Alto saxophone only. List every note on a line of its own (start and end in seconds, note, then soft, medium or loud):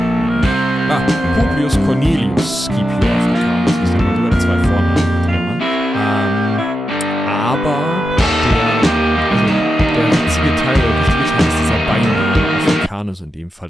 0.00 0.30 A4 medium
0.29 0.46 A#4 medium
0.45 0.76 C5 loud
0.78 2.02 C5 medium
2.38 2.71 E4 medium
2.70 3.34 D4 medium
3.34 3.94 F4 medium
3.99 4.29 A4 medium
4.31 4.65 A#4 loud
4.64 5.28 G4 loud
5.28 5.58 F4 medium
5.61 5.95 E4 loud
5.93 6.57 G4 loud
6.58 6.73 E4 medium
6.90 7.50 D4 medium
7.54 8.21 B4 loud
8.20 8.85 A4 loud
8.84 9.49 G4 loud
9.48 9.82 D#4 medium
9.81 10.14 D4 loud
10.13 10.76 D#4 medium
10.78 11.73 G4 loud
12.06 12.64 A#4 loud
12.70 12.86 A#4 loud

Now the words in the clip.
Äh. Ah, Publius Cornelius Scipio Africanus hieß der Mann. Sogar der zwei Vornamen hatte der Mann. Ähm, aber der, also der witzige Teil oder der wichtige Teil ist dieser Beiname Africanus in dem Fall.